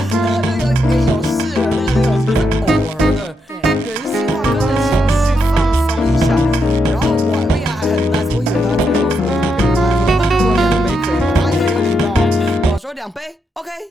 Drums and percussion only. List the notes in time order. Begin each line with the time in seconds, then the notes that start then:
0.11 high conga, high timbale, long guiro, maracas
0.27 high conga, high timbale, maracas
0.43 high conga, high timbale, low timbale, short guiro, maracas
0.59 high conga, short guiro, maracas
0.75 high conga, high timbale, long guiro, maracas
0.92 high conga, high timbale, maracas
1.07 high conga, low timbale, short guiro, maracas
1.23 high conga, high timbale, short guiro, maracas
1.39 high conga, high timbale, long guiro, maracas
1.56 high conga, high timbale, maracas
1.71 high conga, low timbale, short guiro, maracas
1.87 high conga, high timbale, short guiro, maracas
2.03 high timbale, long guiro, maracas
2.20 high conga, maracas
2.35 high conga, high timbale, low timbale, short guiro, maracas
2.51 high conga, high timbale, short guiro, maracas
2.67 high conga, high timbale, long guiro, maracas
2.99 high conga, high timbale, long guiro, maracas
3.64 high conga, high timbale, long guiro, maracas
3.96 high conga, high timbale, long guiro, maracas
4.12 high conga, maracas
4.28 high conga, high timbale, low timbale, short guiro, maracas
4.44 high conga, low conga, high timbale, short guiro, maracas
4.60 high conga, low conga, long guiro, maracas
4.76 high conga, high timbale, maracas
4.92 high conga, low timbale, short guiro, maracas
5.09 high conga, high timbale, short guiro, maracas
5.25 high conga, long guiro, maracas
5.41 high conga, high timbale, maracas
5.57 high conga, high timbale, low timbale, short guiro, maracas
5.73 short guiro, maracas
5.89 high conga, high timbale, long guiro, maracas
6.05 high conga, maracas
6.21 high conga, high timbale, low timbale, short guiro, maracas
6.37 high conga, short guiro, maracas
6.53 high timbale, long guiro, maracas
6.69 high conga, maracas
6.85 high conga, high timbale, low timbale, short guiro, maracas
7.02 high conga, low conga, high timbale, short guiro, maracas
7.18 long guiro, maracas
7.34 high conga, high timbale, maracas
7.50 high conga, low timbale, short guiro, maracas
7.66 high conga, high timbale, short guiro, maracas
7.82 high conga, long guiro, maracas
7.98 high conga, high timbale, maracas
8.14 high conga, high timbale, low timbale, short guiro, maracas
8.30 high conga, short guiro, maracas
8.46 high conga, high timbale, long guiro, maracas
8.62 high conga, maracas
8.79 high conga, low timbale, short guiro, maracas
8.94 low timbale, short guiro, maracas
9.10 high conga, high timbale, long guiro, maracas
9.26 high conga, maracas
9.43 high conga, high timbale, low timbale, short guiro, maracas
9.59 high conga, low conga, high timbale, short guiro, maracas
9.75 high conga, long guiro, maracas
9.91 high conga, high timbale, maracas
10.07 high conga, low timbale, short guiro, maracas
10.23 high conga, high timbale, short guiro, maracas
10.39 long guiro, maracas
10.55 high conga, high timbale, maracas
10.71 high conga, high timbale, low timbale, short guiro, maracas
10.87 high conga, short guiro, maracas
11.03 high conga, high timbale, long guiro, maracas
11.19 high conga, maracas
11.35 high conga, high timbale, low timbale, short guiro, maracas
11.51 high conga, short guiro, maracas
11.68 high conga, high timbale, long guiro, maracas
11.83 high conga, maracas
11.99 high conga, high timbale, low timbale, short guiro, maracas
12.15 high conga, low conga, high timbale, short guiro, maracas
12.32 high conga, long guiro, maracas
12.48 high conga, high timbale, maracas
12.63 high conga, low timbale, short guiro, maracas